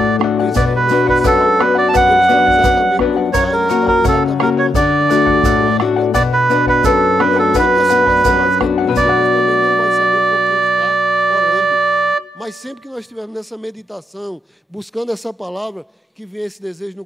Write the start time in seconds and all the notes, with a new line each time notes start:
Already playing: A2 A4 D5 F#5
0.19 A3 D4 F#4 A4, bombo rim
0.23 D5 F#5
0.39 D5 F#5
0.54 B2 B4 D5 F#5, bombo low, shaker
0.67 D5
0.76 B4
0.89 B3 D4 F#4 B4 D5 F#5, shaker
1.07 B4 D5 F#5, bombo low
1.20 F#2 B4
1.24 A4 B4 D5 F#5, bombo low, shaker
1.59 B3 D4 F#4 B4 D5 F#5, bombo rim
1.75 D5 F#5
1.89 A5
1.94 F#2 B4 D5 F#5, bombo low, shaker
2.28 B3 D4 F#4 B4 D5 F#5, shaker
2.46 D5 F#5, bombo low
2.63 F#2 B4 D5 F#5, bombo low, shaker
2.99 B3 D4 F#4 B4 D5 F#5, bombo rim, bombo low
3.16 D5 F#5
3.33 F#2 A#4 C#5 F#5, bombo low, shaker
3.46 C#5
3.53 A#4
3.69 A#3 C#4 F#4 A#4 C#5 F#5, shaker
3.87 A#4 C#5 F#5, bombo low
4.04 C#3 A4 C#5 F#5, bombo low, shaker
4.39 A#3 C#4 F#4 A#4 C#5 F#5, bombo rim
4.57 C#5 F#5
4.74 D3 A4 D5 F#5, bombo low, shaker
5.09 A3 D4 F#4 A4 D5 F#5, shaker
5.26 D5 F#5, bombo low
5.43 A2 A4 D5 F#5, bombo low, shaker
5.80 A3 D4 F#4 A4 D5 F#5, bombo rim
5.96 D5 F#5
6.14 B2 B4 D5 F#5, bombo low, shaker
6.33 B4
6.50 B3 D4 F#4 B4 D5 F#5, shaker
6.66 B4 D5 F#5, bombo low
6.84 F#2 A4 B4 D5 F#5, bombo low, shaker
7.19 B3 D4 F#4 B4 D5 F#5, bombo rim
7.36 A4 D5 F#5
7.54 F#2 B4 D5 F#5, bombo low, shaker
7.59 B4
7.89 B3 D4 F#4 B4 D5 F#5, shaker
8.07 D5 F#5, bombo low
8.24 F#2 B4 D5 F#5, bombo low, shaker
8.59 B3 D4 F#4 B4 D5 F#5, bombo rim, bombo low
8.78 D5 F#5
8.87 B2 B4
8.92 F#3 B3
8.96 D5, bombo low, shaker
9.00 D4 D5
9.05 F#4 F#5